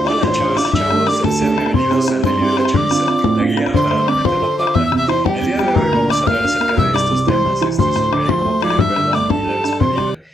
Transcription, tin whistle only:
0.08 D6
0.23 C6
0.58 D6
0.75 E6
1.08 D6
1.24 A5
1.75 C6
2.26 C6
2.60 C6
2.77 D6
3.76 C6
4.09 D6
4.25 C6
4.59 D6
4.75 E6
4.86 E6
4.98 E6
5.09 C6
5.25 G5
5.75 A#5
6.11 D6
6.27 F6
6.78 E6
6.95 D6
7.21 D6
7.29 C6
7.79 C6
8.13 D6
8.29 C6
8.64 D6
8.79 E6
9.15 D6
9.30 A5
9.81 C6

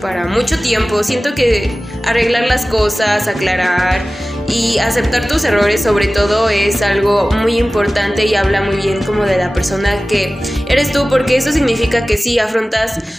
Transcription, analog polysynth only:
Already playing: G3 A#3 F4 A4
0.80 F5 A5
0.93 G5
1.07 D5 F5
1.21 A#4 D5
1.35 A4 C5
1.49 G4 A#4
1.63 D3 A#3 C4 A4
2.77 F3 C4 D4 A4
3.90 C4 D4 F4 A4 D5
7.87 G5
8.02 D5 F5
8.16 D5
8.29 A4 C5
8.43 A#3 D4 F4 G4 D5

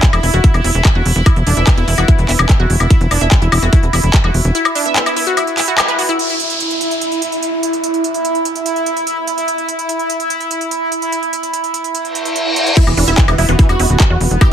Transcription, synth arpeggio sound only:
0.13 E4
0.23 E4
0.34 F#4
0.44 E4
0.64 E4
0.95 F#4
1.26 E4
1.47 D4
1.57 E5
1.77 E4
1.88 E4
1.98 F#4
2.08 E4
2.29 E4
2.60 F#4
2.90 E4
3.11 D4
3.21 E5
3.42 E4
3.52 E4
3.62 F#4
3.73 E4
3.93 E4
4.24 F#4
4.55 E4
4.75 D4
4.86 E5
5.06 E4
5.16 E4
5.27 F#4
5.37 E4
5.58 E4
5.68 F#4
5.88 B4
5.99 F#4
6.09 E4
12.77 E4
12.97 D4
13.08 E5
13.28 E4
13.38 E4
13.49 F#4
13.59 E4
13.80 E4
14.10 F#4
14.41 E4

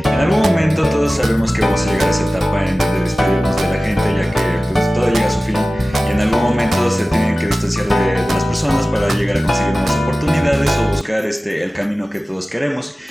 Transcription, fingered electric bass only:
0.05 D2
0.44 F#2
0.83 D2
1.22 C#2
1.48 B1
1.61 B1
2.01 A1
2.40 G1
2.79 A#1
3.18 B1
3.57 G1
3.97 A1
4.36 B1
4.75 A1
5.14 B1
5.53 A1
5.79 B1
5.93 C#2
6.33 D2
6.72 F#2
7.11 E2
7.50 A#1
7.90 B1
8.30 A1
8.69 A1
9.09 B1
9.34 D#2
9.48 B1
9.88 D2
10.27 E2
10.52 D2
10.66 G#1

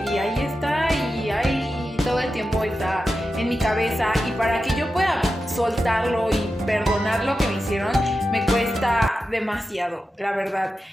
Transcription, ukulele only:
Already playing: C5
0.10 F5
0.24 A5
0.37 A4
0.51 D5
0.64 F5
0.77 A5
0.91 F5
1.04 D5
1.18 A4
1.31 D5
1.45 F5
1.59 A5
1.72 F5
1.86 D5
2.13 D5
2.26 F5
2.39 A5
2.53 G4
2.67 B4
2.81 E5
2.94 G5
3.08 E5
3.21 B4
3.34 G4
3.48 B4
3.61 E5
3.75 G5
3.88 E5
4.02 B4
4.29 B4
4.43 E5
4.55 G5
4.69 A4
4.83 C5
4.96 F5
5.10 A5
5.24 F5
5.37 C5
5.51 A4
5.64 C5
5.78 F5
5.92 A5
6.05 F5
6.19 C5
6.46 C5
6.59 F5
6.72 A5
6.86 G4
7.00 B4
7.13 D5
7.27 G5
7.40 D5
7.53 B4
7.67 G4
7.80 B4
7.94 D5
8.07 G5
8.34 B4
8.48 G4
8.61 B4
8.88 G5
9.02 G4

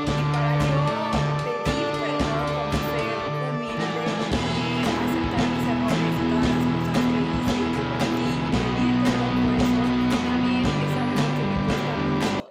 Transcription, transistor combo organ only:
0.07 D4 A4 D5
3.55 E5
3.80 F#5
4.08 G#5
4.33 G#4 B4 E5
8.52 F#4 B4 D#5
10.62 G4 B4 D5

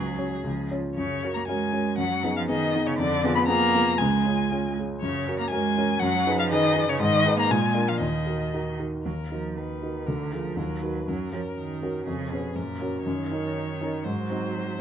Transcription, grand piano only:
Already playing: C#2
0.18 C#4 F#4 C#5
0.44 C#2
0.71 C#4 F4 C#5
0.97 F#2
1.24 C#4 F#4 A#4
1.48 C#4 F#4 A#4
1.72 C#4 F#4 A#4
1.97 F#2
2.24 B3 D#4 G#4
2.49 B3 D#4 G#4
2.74 B3 D#4 G#4
2.99 F2
3.24 B3 F4 G#4
3.48 B3 F4 G#4
3.74 B3 F4 G#4
4.00 C#2
4.26 C#4 F4 G#4
4.51 C#4 F4 G#4
4.78 C#4 F4 G#4
5.02 F#2
5.27 C#4 F#4 A#4
5.52 C#4 F#4 A#4
5.78 C#4 F#4 A#4
6.02 F#2
6.26 D#4 G#4 B4
6.52 D#4 G#4 B4
6.75 D#4 G#4 B4
7.00 G#2
7.25 D#4 G#4 B4
7.50 A#2
7.74 D4 F4 A#4
8.00 D#2
8.26 D#4 F#4 A#4
8.54 D#4 F#4 A#4
8.79 D#4 F#4 A#4
9.05 D#2
9.31 D#4 F#4 A#4
9.82 D#4 F#4 A#4
10.08 D2
10.32 F4 G#4 A#4
10.57 D#2
10.83 D#4 F#4 A#4
11.08 F#2
11.33 C#4 F#4 A#4
11.82 C#4 F#4 A#4
12.07 F2
12.32 C#4 G#4 B4
12.56 F#2
12.81 C#4 F#4 A#4
13.06 F#2
13.31 C#4 D#4 A#4
13.81 C#4 D#4 A#4
14.06 G#2
14.30 C4 D#4 F#4

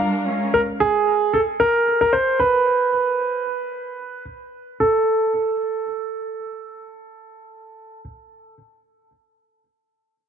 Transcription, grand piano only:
0.54 A#4
0.80 G#4
1.33 A4
1.60 A#4
2.01 A#4
2.13 C5
2.39 B4
4.80 A4

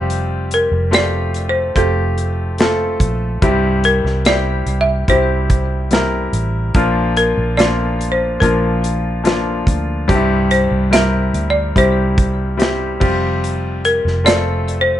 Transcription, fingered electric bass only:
Already playing: F1
0.72 F1
1.75 F1
3.00 A#1
3.42 C2
4.04 C2
4.66 C2
5.08 C2
6.33 A1
6.75 A#1
7.37 A#1
8.41 A#1
9.67 D2
10.09 C2
10.71 C2
11.34 D2
11.75 C2
13.01 F1
14.05 F1

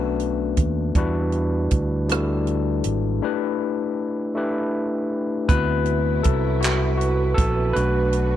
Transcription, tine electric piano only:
Already playing: A3 B3 C#4 D4 F#4 B4
0.96 G3 D4 E4 F#4 B4
2.08 G3 D4 E4 F#4 A4
3.22 A3 D4 E4 G4 B4
4.35 A3 D4 E4 G4 B4
5.49 B3 C4 E4 F#4 B4
6.23 A4
6.61 F#4
6.97 F#4
7.34 A4
7.73 A3 D4 F#4 B4

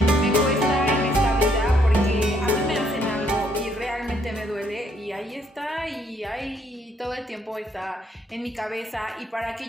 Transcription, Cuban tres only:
0.08 D4
0.35 D4
0.62 F#4
1.16 G4
1.43 D5
2.22 F#4
2.76 D5
3.29 G4
3.56 D5
4.36 D4
4.62 D4
4.89 F#4
5.42 G4
5.69 D5
6.49 F#4

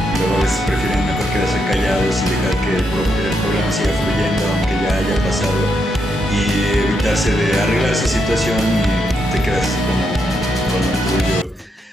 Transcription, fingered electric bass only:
0.12 A#1
0.67 B1
0.93 D#2
1.19 B1
1.72 B1
1.99 B1
2.25 B1
2.52 B1
2.78 A1
3.05 A1
3.32 A1
3.84 F#1
4.36 A1
4.89 G#1
5.16 B1
5.42 G#1
5.95 G#1
6.21 G#1
6.47 G#1
6.74 B1
7.00 A1
7.26 A1
7.52 A1
8.05 F#1
8.57 A1
9.11 B1
9.36 D#2
9.61 B1
10.15 B1
10.41 B1
10.66 B1
10.93 B1
11.19 A1

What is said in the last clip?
Luego a veces prefieren mejor quedarse callados y dejar que el, pro el problema siga fluyendo aunque ya haya pasado y evitarse de arreglar esa situación y te quedas así como con lo tuyo.